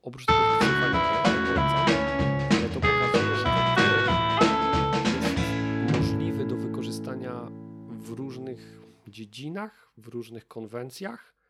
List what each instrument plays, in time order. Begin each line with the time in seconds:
0.28 upright bass A1, steel-string acoustic guitar A2, tenor saxophone A4, kick, snare
0.49 snare
0.60 upright bass C#2, steel-string acoustic guitar E3 A3 C#4 E4, tenor saxophone F#4, snare, hi-hat pedal
0.80 steel-string acoustic guitar C#4 E4, snare
0.92 steel-string acoustic guitar E2, upright bass E2, tenor saxophone E4, kick, snare
1.03 snare
1.12 snare
1.23 upright bass E2, steel-string acoustic guitar E3 A3 C#4 E4, tenor saxophone F#4, snare, hi-hat pedal
1.43 steel-string acoustic guitar C#4 E4, snare
1.55 upright bass C#2, steel-string acoustic guitar A2, tenor saxophone E4, kick, snare
1.76 snare
1.87 upright bass D2, steel-string acoustic guitar E3 A3 C#4 E4, tenor saxophone C#4, snare, hi-hat pedal
2.07 steel-string acoustic guitar C#4 E4, snare
2.19 upright bass C#2, steel-string acoustic guitar G#2, kick, snare
2.39 snare
2.50 upright bass E2, steel-string acoustic guitar F#2, snare, hi-hat pedal
2.71 snare
2.82 upright bass E1, steel-string acoustic guitar E2, tenor saxophone G#4, kick, snare
3.02 snare
3.14 upright bass G#1, steel-string acoustic guitar D3 G#3 B3 E4, tenor saxophone F#4, snare, hi-hat pedal
3.33 steel-string acoustic guitar B3 E4, snare
3.45 upright bass B1, steel-string acoustic guitar B2, tenor saxophone E4, kick, snare
3.55 snare
3.65 snare
3.77 upright bass G#1, steel-string acoustic guitar D3 G#3 B3 E4, tenor saxophone F#4, snare, hi-hat pedal
3.97 steel-string acoustic guitar B3 E4, snare
4.03 snare
4.08 upright bass A1, steel-string acoustic guitar A2, tenor saxophone E4, kick, snare
4.29 snare
4.39 upright bass D2, steel-string acoustic guitar E3 A3 C#4, tenor saxophone A4, snare, hi-hat pedal
4.43 steel-string acoustic guitar E4
4.61 steel-string acoustic guitar C#4 E4, snare
4.72 upright bass C#2, steel-string acoustic guitar E2, kick, snare
4.93 snare
5.04 upright bass E2, steel-string acoustic guitar E3 A3 C#4 E4, snare, hi-hat pedal
5.24 steel-string acoustic guitar C#4 E4, snare
5.36 upright bass A1, steel-string acoustic guitar A2 E3 A3 C#4 E4, kick, crash
5.88 mid tom
5.94 floor tom
6.00 kick